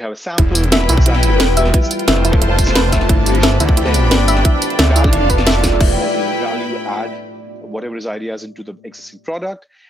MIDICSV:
0, 0, Header, 1, 6, 480
1, 0, Start_track
1, 0, Tempo, 338983
1, 539, Time_signature, 4, 2, 24, 8
1, 13234, End_track
2, 0, Start_track
2, 0, Title_t, "String section"
2, 0, Program_c, 0, 48
2, 541, Note_on_c, 0, 64, 86
2, 721, Note_on_c, 0, 79, 78
2, 1010, Note_on_c, 0, 83, 80
2, 1047, Note_on_c, 0, 71, 82
2, 2460, Note_off_c, 0, 64, 0
2, 2460, Note_off_c, 0, 71, 0
2, 2460, Note_off_c, 0, 83, 0
2, 2461, Note_on_c, 0, 65, 89
2, 2885, Note_on_c, 0, 72, 87
2, 3184, Note_on_c, 0, 81, 79
2, 3229, Note_off_c, 0, 79, 0
2, 3326, Note_on_c, 0, 84, 75
2, 4379, Note_off_c, 0, 72, 0
2, 4381, Note_off_c, 0, 84, 0
2, 4382, Note_on_c, 0, 62, 98
2, 4611, Note_on_c, 0, 83, 90
2, 4763, Note_on_c, 0, 71, 74
2, 5148, Note_off_c, 0, 65, 0
2, 5148, Note_off_c, 0, 81, 0
2, 5245, Note_on_c, 0, 79, 93
2, 6895, Note_on_c, 0, 77, 77
2, 6909, Note_off_c, 0, 71, 0
2, 6918, Note_on_c, 0, 69, 71
2, 7068, Note_off_c, 0, 79, 0
2, 7068, Note_off_c, 0, 83, 0
2, 7164, Note_on_c, 0, 81, 76
2, 8219, Note_off_c, 0, 69, 0
2, 8220, Note_off_c, 0, 77, 0
2, 8220, Note_off_c, 0, 81, 0
2, 8220, Note_on_c, 0, 64, 78
2, 8221, Note_off_c, 0, 62, 0
2, 8293, Note_on_c, 0, 71, 77
2, 8365, Note_on_c, 0, 79, 75
2, 8439, Note_on_c, 0, 83, 78
2, 10083, Note_off_c, 0, 64, 0
2, 10084, Note_off_c, 0, 71, 0
2, 10084, Note_off_c, 0, 79, 0
2, 10085, Note_off_c, 0, 83, 0
2, 13234, End_track
3, 0, Start_track
3, 0, Title_t, "Ambient pad"
3, 0, Program_c, 1, 92
3, 4382, Note_on_c, 1, 74, 95
3, 8182, Note_off_c, 1, 74, 0
3, 13234, End_track
4, 0, Start_track
4, 0, Title_t, "Synth pluck"
4, 0, Program_c, 2, 84
4, 539, Note_on_c, 2, 64, 81
4, 612, Note_off_c, 2, 64, 0
4, 1019, Note_on_c, 2, 76, 79
4, 1200, Note_off_c, 2, 76, 0
4, 1260, Note_on_c, 2, 64, 81
4, 1332, Note_off_c, 2, 64, 0
4, 1501, Note_on_c, 2, 64, 82
4, 1572, Note_off_c, 2, 64, 0
4, 1980, Note_on_c, 2, 71, 80
4, 2100, Note_off_c, 2, 71, 0
4, 2221, Note_on_c, 2, 76, 105
4, 2340, Note_off_c, 2, 76, 0
4, 2460, Note_on_c, 2, 64, 83
4, 2532, Note_off_c, 2, 64, 0
4, 2940, Note_on_c, 2, 76, 78
4, 3120, Note_off_c, 2, 76, 0
4, 3180, Note_on_c, 2, 64, 80
4, 3252, Note_off_c, 2, 64, 0
4, 3420, Note_on_c, 2, 64, 81
4, 3492, Note_off_c, 2, 64, 0
4, 3901, Note_on_c, 2, 71, 80
4, 4020, Note_off_c, 2, 71, 0
4, 4141, Note_on_c, 2, 76, 105
4, 4260, Note_off_c, 2, 76, 0
4, 4380, Note_on_c, 2, 64, 80
4, 4452, Note_off_c, 2, 64, 0
4, 4860, Note_on_c, 2, 76, 82
4, 5040, Note_off_c, 2, 76, 0
4, 5100, Note_on_c, 2, 64, 83
4, 5172, Note_off_c, 2, 64, 0
4, 5340, Note_on_c, 2, 64, 84
4, 5412, Note_off_c, 2, 64, 0
4, 5820, Note_on_c, 2, 71, 80
4, 5940, Note_off_c, 2, 71, 0
4, 6059, Note_on_c, 2, 76, 100
4, 6179, Note_off_c, 2, 76, 0
4, 6300, Note_on_c, 2, 64, 87
4, 6372, Note_off_c, 2, 64, 0
4, 6780, Note_on_c, 2, 76, 79
4, 6960, Note_off_c, 2, 76, 0
4, 7020, Note_on_c, 2, 64, 79
4, 7092, Note_off_c, 2, 64, 0
4, 7260, Note_on_c, 2, 64, 79
4, 7332, Note_off_c, 2, 64, 0
4, 7500, Note_on_c, 2, 71, 103
4, 7620, Note_off_c, 2, 71, 0
4, 7740, Note_on_c, 2, 76, 104
4, 7860, Note_off_c, 2, 76, 0
4, 7980, Note_on_c, 2, 65, 77
4, 8160, Note_off_c, 2, 65, 0
4, 8220, Note_on_c, 2, 64, 96
4, 8443, Note_off_c, 2, 64, 0
4, 13234, End_track
5, 0, Start_track
5, 0, Title_t, "Detuned saw bass"
5, 0, Program_c, 3, 39
5, 540, Note_on_c, 3, 28, 97
5, 1241, Note_off_c, 3, 28, 0
5, 1261, Note_on_c, 3, 35, 97
5, 1961, Note_off_c, 3, 35, 0
5, 1980, Note_on_c, 3, 28, 103
5, 2441, Note_off_c, 3, 28, 0
5, 2940, Note_on_c, 3, 29, 100
5, 3401, Note_off_c, 3, 29, 0
5, 3420, Note_on_c, 3, 29, 99
5, 4361, Note_off_c, 3, 29, 0
5, 4380, Note_on_c, 3, 31, 102
5, 5081, Note_off_c, 3, 31, 0
5, 5100, Note_on_c, 3, 38, 101
5, 5801, Note_off_c, 3, 38, 0
5, 5821, Note_on_c, 3, 31, 101
5, 6281, Note_off_c, 3, 31, 0
5, 6780, Note_on_c, 3, 38, 97
5, 7241, Note_off_c, 3, 38, 0
5, 7260, Note_on_c, 3, 29, 98
5, 8200, Note_off_c, 3, 29, 0
5, 8220, Note_on_c, 3, 28, 101
5, 8443, Note_off_c, 3, 28, 0
5, 13234, End_track
6, 0, Start_track
6, 0, Title_t, "Drums"
6, 540, Note_on_c, 9, 36, 116
6, 540, Note_on_c, 9, 42, 99
6, 682, Note_off_c, 9, 36, 0
6, 682, Note_off_c, 9, 42, 0
6, 780, Note_on_c, 9, 42, 69
6, 780, Note_on_c, 9, 54, 61
6, 900, Note_off_c, 9, 42, 0
6, 900, Note_on_c, 9, 42, 37
6, 922, Note_off_c, 9, 54, 0
6, 1019, Note_off_c, 9, 42, 0
6, 1019, Note_on_c, 9, 38, 120
6, 1019, Note_on_c, 9, 42, 97
6, 1140, Note_on_c, 9, 40, 36
6, 1161, Note_off_c, 9, 38, 0
6, 1161, Note_off_c, 9, 42, 0
6, 1260, Note_on_c, 9, 42, 74
6, 1260, Note_on_c, 9, 54, 62
6, 1282, Note_off_c, 9, 40, 0
6, 1380, Note_on_c, 9, 36, 109
6, 1402, Note_off_c, 9, 42, 0
6, 1402, Note_off_c, 9, 54, 0
6, 1500, Note_on_c, 9, 42, 95
6, 1522, Note_off_c, 9, 36, 0
6, 1621, Note_on_c, 9, 40, 36
6, 1641, Note_off_c, 9, 42, 0
6, 1741, Note_on_c, 9, 42, 68
6, 1741, Note_on_c, 9, 54, 58
6, 1762, Note_off_c, 9, 40, 0
6, 1883, Note_off_c, 9, 42, 0
6, 1883, Note_off_c, 9, 54, 0
6, 1981, Note_on_c, 9, 38, 119
6, 1981, Note_on_c, 9, 42, 94
6, 2122, Note_off_c, 9, 38, 0
6, 2122, Note_off_c, 9, 42, 0
6, 2221, Note_on_c, 9, 42, 69
6, 2221, Note_on_c, 9, 54, 59
6, 2341, Note_on_c, 9, 40, 36
6, 2363, Note_off_c, 9, 42, 0
6, 2363, Note_off_c, 9, 54, 0
6, 2460, Note_on_c, 9, 36, 124
6, 2461, Note_on_c, 9, 42, 95
6, 2482, Note_off_c, 9, 40, 0
6, 2602, Note_off_c, 9, 36, 0
6, 2603, Note_off_c, 9, 42, 0
6, 2701, Note_on_c, 9, 42, 67
6, 2701, Note_on_c, 9, 54, 58
6, 2822, Note_off_c, 9, 42, 0
6, 2822, Note_on_c, 9, 42, 39
6, 2843, Note_off_c, 9, 54, 0
6, 2941, Note_off_c, 9, 42, 0
6, 2941, Note_on_c, 9, 38, 123
6, 2941, Note_on_c, 9, 42, 93
6, 3061, Note_on_c, 9, 40, 36
6, 3083, Note_off_c, 9, 38, 0
6, 3083, Note_off_c, 9, 42, 0
6, 3181, Note_on_c, 9, 42, 69
6, 3181, Note_on_c, 9, 54, 58
6, 3203, Note_off_c, 9, 40, 0
6, 3300, Note_on_c, 9, 36, 115
6, 3323, Note_off_c, 9, 42, 0
6, 3323, Note_off_c, 9, 54, 0
6, 3421, Note_on_c, 9, 42, 93
6, 3442, Note_off_c, 9, 36, 0
6, 3563, Note_off_c, 9, 42, 0
6, 3660, Note_on_c, 9, 36, 68
6, 3662, Note_on_c, 9, 42, 67
6, 3662, Note_on_c, 9, 54, 56
6, 3781, Note_on_c, 9, 40, 50
6, 3802, Note_off_c, 9, 36, 0
6, 3804, Note_off_c, 9, 42, 0
6, 3804, Note_off_c, 9, 54, 0
6, 3901, Note_on_c, 9, 38, 124
6, 3901, Note_on_c, 9, 42, 92
6, 3922, Note_off_c, 9, 40, 0
6, 4043, Note_off_c, 9, 38, 0
6, 4043, Note_off_c, 9, 42, 0
6, 4140, Note_on_c, 9, 36, 66
6, 4141, Note_on_c, 9, 40, 58
6, 4141, Note_on_c, 9, 42, 67
6, 4141, Note_on_c, 9, 54, 58
6, 4262, Note_off_c, 9, 40, 0
6, 4262, Note_on_c, 9, 40, 37
6, 4282, Note_off_c, 9, 36, 0
6, 4283, Note_off_c, 9, 42, 0
6, 4283, Note_off_c, 9, 54, 0
6, 4380, Note_on_c, 9, 36, 127
6, 4381, Note_on_c, 9, 42, 89
6, 4403, Note_off_c, 9, 40, 0
6, 4522, Note_off_c, 9, 36, 0
6, 4522, Note_off_c, 9, 42, 0
6, 4621, Note_on_c, 9, 42, 65
6, 4621, Note_on_c, 9, 54, 57
6, 4740, Note_off_c, 9, 42, 0
6, 4740, Note_on_c, 9, 42, 35
6, 4762, Note_off_c, 9, 54, 0
6, 4860, Note_off_c, 9, 42, 0
6, 4860, Note_on_c, 9, 38, 127
6, 4860, Note_on_c, 9, 42, 92
6, 4980, Note_on_c, 9, 40, 37
6, 5002, Note_off_c, 9, 38, 0
6, 5002, Note_off_c, 9, 42, 0
6, 5100, Note_on_c, 9, 42, 69
6, 5100, Note_on_c, 9, 54, 60
6, 5122, Note_off_c, 9, 40, 0
6, 5220, Note_on_c, 9, 36, 114
6, 5242, Note_off_c, 9, 42, 0
6, 5242, Note_off_c, 9, 54, 0
6, 5340, Note_on_c, 9, 42, 93
6, 5362, Note_off_c, 9, 36, 0
6, 5461, Note_on_c, 9, 40, 36
6, 5482, Note_off_c, 9, 42, 0
6, 5582, Note_on_c, 9, 42, 63
6, 5582, Note_on_c, 9, 54, 57
6, 5603, Note_off_c, 9, 40, 0
6, 5723, Note_off_c, 9, 42, 0
6, 5723, Note_off_c, 9, 54, 0
6, 5822, Note_on_c, 9, 38, 123
6, 5822, Note_on_c, 9, 42, 91
6, 5963, Note_off_c, 9, 38, 0
6, 5963, Note_off_c, 9, 42, 0
6, 6061, Note_on_c, 9, 42, 64
6, 6061, Note_on_c, 9, 54, 57
6, 6182, Note_on_c, 9, 40, 38
6, 6203, Note_off_c, 9, 42, 0
6, 6203, Note_off_c, 9, 54, 0
6, 6300, Note_on_c, 9, 36, 122
6, 6300, Note_on_c, 9, 42, 90
6, 6323, Note_off_c, 9, 40, 0
6, 6442, Note_off_c, 9, 36, 0
6, 6442, Note_off_c, 9, 42, 0
6, 6541, Note_on_c, 9, 42, 65
6, 6541, Note_on_c, 9, 54, 58
6, 6660, Note_off_c, 9, 42, 0
6, 6660, Note_on_c, 9, 42, 35
6, 6682, Note_off_c, 9, 54, 0
6, 6781, Note_off_c, 9, 42, 0
6, 6781, Note_on_c, 9, 38, 127
6, 6781, Note_on_c, 9, 42, 89
6, 6901, Note_on_c, 9, 40, 34
6, 6922, Note_off_c, 9, 38, 0
6, 6922, Note_off_c, 9, 42, 0
6, 7021, Note_on_c, 9, 42, 66
6, 7021, Note_on_c, 9, 54, 61
6, 7043, Note_off_c, 9, 40, 0
6, 7140, Note_on_c, 9, 36, 115
6, 7162, Note_off_c, 9, 42, 0
6, 7162, Note_off_c, 9, 54, 0
6, 7260, Note_on_c, 9, 42, 91
6, 7282, Note_off_c, 9, 36, 0
6, 7402, Note_off_c, 9, 42, 0
6, 7500, Note_on_c, 9, 36, 69
6, 7501, Note_on_c, 9, 42, 61
6, 7501, Note_on_c, 9, 54, 58
6, 7621, Note_on_c, 9, 40, 49
6, 7642, Note_off_c, 9, 36, 0
6, 7642, Note_off_c, 9, 42, 0
6, 7642, Note_off_c, 9, 54, 0
6, 7740, Note_on_c, 9, 38, 120
6, 7740, Note_on_c, 9, 42, 90
6, 7762, Note_off_c, 9, 40, 0
6, 7881, Note_off_c, 9, 38, 0
6, 7881, Note_off_c, 9, 42, 0
6, 7980, Note_on_c, 9, 36, 65
6, 7980, Note_on_c, 9, 38, 39
6, 7980, Note_on_c, 9, 40, 56
6, 7980, Note_on_c, 9, 42, 65
6, 7980, Note_on_c, 9, 54, 58
6, 8100, Note_off_c, 9, 40, 0
6, 8100, Note_on_c, 9, 40, 35
6, 8122, Note_off_c, 9, 36, 0
6, 8122, Note_off_c, 9, 38, 0
6, 8122, Note_off_c, 9, 42, 0
6, 8122, Note_off_c, 9, 54, 0
6, 8220, Note_on_c, 9, 36, 113
6, 8220, Note_on_c, 9, 49, 88
6, 8241, Note_off_c, 9, 40, 0
6, 8362, Note_off_c, 9, 36, 0
6, 8362, Note_off_c, 9, 49, 0
6, 13234, End_track
0, 0, End_of_file